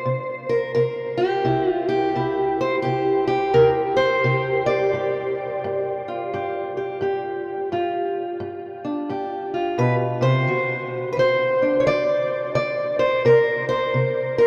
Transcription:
steel-string acoustic guitar
Already playing: C5
0.06 C3
0.49 A#4
0.75 C3 A#4
1.18 G4
1.45 C3 E4
1.71 F4
1.89 G4
2.15 C3 E4
2.61 C5
2.82 C3 G4
3.28 G4
3.53 C3 A#4
3.97 C5
4.24 C3 G4
4.66 D5
4.93 G2 G4
5.64 G2
6.08 F4
6.33 G2 G4
6.77 G4
7.01 G2 G4
7.72 G2 F4
8.40 G2
8.85 D4
9.09 G2 G4
9.54 F4
9.78 B2 B4
10.21 C3 C5
10.48 D3 F#4
11.13 B4
11.17 D3 C5
11.62 D4
11.80 C#5
11.87 D3 D5
12.55 D3 D5
12.99 C5
13.25 C3 A#4
13.69 C5
13.94 C3
14.38 A#4

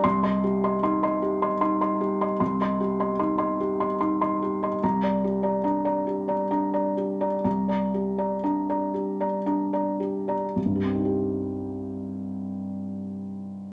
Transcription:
felt piano
0.04 C2 C6
0.23 D#5 C6
0.44 G4
0.64 D#5 C6
0.83 D#4 C6
1.03 D#5 C6
1.22 G4
1.42 D#5 C6
1.61 D#4 C6
1.81 D#5 C6
2.01 G4
2.21 D#5 C6
2.40 C2 C6
2.61 D#5 C6
2.80 G4
3.00 D#5 C6
3.19 D#4 C6
3.38 D#5 C6
3.60 G4
3.80 D#5 C6
4.01 D#4 C6
4.21 D#5 C6
4.42 G4
4.63 D#5 C6
4.83 C2 A#5
5.03 D5 A#5
5.24 G4
5.43 D5 A#5
5.64 D4 A#5
5.85 D5 A#5
6.07 G4
6.28 D5 A#5
6.51 D4 A#5
6.74 D5 A#5
6.97 G4
7.21 D5 A#5
7.44 C2 A#5
7.68 D5 A#5
7.94 G4
8.18 D5 A#5
8.43 D4 A#5
8.69 D5 A#5
8.94 G4
9.20 D5 A#5
9.46 D4 A#5
9.73 D5 A#5
10.00 G4
10.28 D5 A#5
10.56 C2
10.65 G2
10.75 G3
10.85 C4
10.95 D#4
11.05 G4

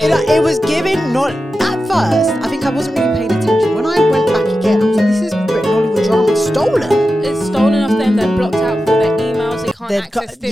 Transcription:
nylon-string guitar
Already playing: D#3
0.12 G#4 B4
0.27 C#3 F#4 A4
0.62 E3 E4 G#4
0.78 C#4 E4
0.93 D#3 D#4 F#4
1.28 C#3
1.53 G#4
1.59 B2 D#4 F#4
1.93 A2
2.11 C#4 E4
2.27 B2 B3 D#4
2.46 D#4 F#4
2.62 C#3 C#4 E4
2.80 D#4 F#4
2.96 B2 B3 E4
3.29 A2 D#4 F#4
3.47 F#4 A4
3.63 E3 E4 G#4
3.96 D#3 F#4 A4
4.13 A4 C#5
4.27 E3 G#4 B4
4.45 F#3
4.64 G#3 A4 C#5
4.81 A3
4.97 G#3 B4 D#5
5.31 F#3
5.48 E3 G#4 B4
5.64 D#3 A4 C#5
5.96 F#3 G#4 B4
6.12 F#4 A4
6.27 E3 E4 G#4
6.46 D#3
6.60 C#3
6.75 B2
6.90 C#3 E4 G#4
7.08 D#3
7.25 E3
7.41 F#3
7.56 G#3 C#4 E4
7.88 A3
8.04 G#3
8.21 F#3 C#4 F#4
8.53 E3 E4 G#4
8.68 D#3
8.87 C#3 E4 A4
9.03 E3
9.18 C#3
9.34 D3
9.51 E3
9.67 F#3 C#5

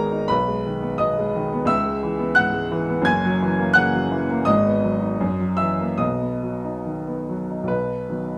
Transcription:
grand piano
Already playing: G#1 G#2 D#3 G#3 B3 D#4 G#4 A#4 G#5 A#5
0.12 D#4
0.28 B1 B4 B5
0.48 G#3
0.66 D#3
0.82 B3
0.98 B2 D#5 D#6
1.19 G#3
1.36 D#3
1.53 B3
1.65 C#2 E5 E6
1.86 G#3
2.03 E3
2.19 B3
2.35 G#2 F#5 F#6
2.54 G#3
2.71 E3
2.89 B3
3.02 F#2 G#6
3.06 F#1 G#5
3.25 F#3
3.42 E3
3.59 A#3
3.74 C#3 F#5 F#6
3.94 F#3
4.12 E3
4.30 A#3
4.45 G#1 G#2 D#5 D#6
4.66 B3
4.84 F#3
5.02 D#4
5.21 F#2
5.40 F#3
5.57 E3 E5 E6
5.80 A#3
5.98 B1 B2 D#5 D#6
6.21 B3
6.43 F#3
6.64 D#4
6.86 D#3
7.07 B3
7.29 F#3
7.50 D#4
7.64 B1
7.68 B2 B4
8.09 D#3 F#3 B3

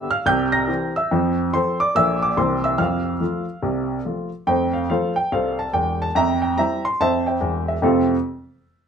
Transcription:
grand piano
Already playing: E6
0.11 F5 F6
0.26 C2 C3 G5 G6
0.52 A#5 A#6
0.68 E3 C4 G4
0.96 E5 E6
1.11 F2 F3
1.53 F3 C4 A4 C5 C6
1.80 D5 D6
1.95 A#1 A#2 F3 A#3 A4 E5 E6
2.22 D5 D6
2.37 C2 C3 E3 A#3 G4 C5 C6
2.64 E5 E6
2.78 F2 F3 F5 F6
3.21 F3 A3 F4
3.62 C2 C3
4.05 F3 A3 F4
4.47 F2 A3 C5 G5
4.73 F5
4.90 F3 A3 F4 A4 C5 F5
5.16 G5
5.32 C2 A4 C5 F5
5.59 A5
5.73 E1 E2 G5
6.02 A5
6.15 F2 E5 G5 A#5
6.42 G5
6.57 G3 C4 E4 E5 G5 A#5
6.85 C6
7.01 F2 C5 E5 A5
7.27 C5 E5 G5
7.41 E1 E2
7.68 E5
7.82 F2 C3 A3 C4 F4 A4 F5

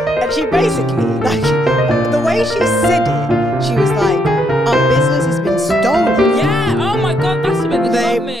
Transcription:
grand piano
Already playing: D#3
0.07 D#5
0.17 C5
0.29 A#4
0.41 A4
0.51 E3 C#4 G4
0.74 C3
0.97 A#2
1.20 A2 A4
1.43 D3 A#4
1.66 C3 C5
1.78 D#5
1.89 A#2 D4 D5
2.27 D#5
2.39 D5
2.50 A#4
2.59 A2 C5
2.83 A#2 F5
3.06 D3
3.29 A#2 D4 F4
3.52 C3
3.76 D3 G4
3.90 A4
4.01 F3 G4
4.25 D#3 G#4
4.38 B4
4.49 C#3 A#4
4.72 C3 E4 C5
4.96 D3
5.19 E3
5.45 F3 D5
5.69 G3 E5
5.93 A3 F5
6.07 C5
6.17 A#3 D4 G4
6.42 D3
6.66 A#2
6.93 C3 A4
7.18 D3 A#4
7.43 E3 G4
7.59 E4
7.71 F3 A3 C4 F4

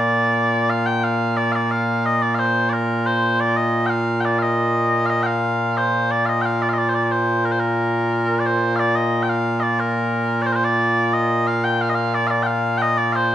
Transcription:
bagpipes
Already playing: A#2 A#3 F4 D5
0.70 F5
0.86 G5
1.04 F5
1.37 D5
1.52 D5 F5
1.71 F5
2.06 D#5
2.22 D5
2.35 F5
2.39 C5
2.69 A#4 D5
3.06 C5
3.40 D5
3.56 D#5
3.86 F5 G5
4.21 G5
4.25 D5
4.39 D#5 F5
5.06 D#5 F5
5.23 F5 G5
5.77 C5
6.11 D5
6.26 D#5 F5
6.42 G5
6.46 F5
6.62 D5
6.69 F5
6.73 D#5
6.78 D5
6.89 C5
6.94 D5
7.03 D5
7.12 C5
7.45 A#4
7.52 C5
7.60 A#4
8.40 D5
8.46 C5
8.76 D5 F5
8.95 D#5
9.23 G5
9.30 F5
9.60 D5 D#5
9.80 A#4
10.42 D5
10.46 C5
10.52 A#4 C5
10.64 D5
11.14 D#5
11.47 F5
11.64 G5
11.81 F5
11.89 D#5
11.95 F5
12.14 D5
12.27 D5 F5
12.43 F5 G5
12.78 D#5 G5
12.98 D5
13.12 C5 F5

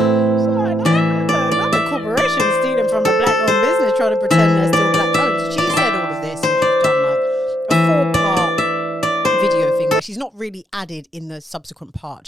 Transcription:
guzheng
Already playing: A2 E3 A3 C4 A4 C5
0.00 E4
0.85 E3 E5
1.29 D5
1.51 D5
1.73 E5
2.00 D5
2.17 D5
2.40 C5
3.05 A4
3.26 A4
3.47 C5
4.30 E3 E5
4.73 D5
4.94 D5
5.14 E5
5.58 D5
5.67 C6 D6
5.73 E5 G5 A5
6.43 C5
6.62 D5
6.84 E5
7.70 E3 E5
8.14 D5
8.37 D5
8.58 E5
9.03 D5
9.25 C5
9.91 A4

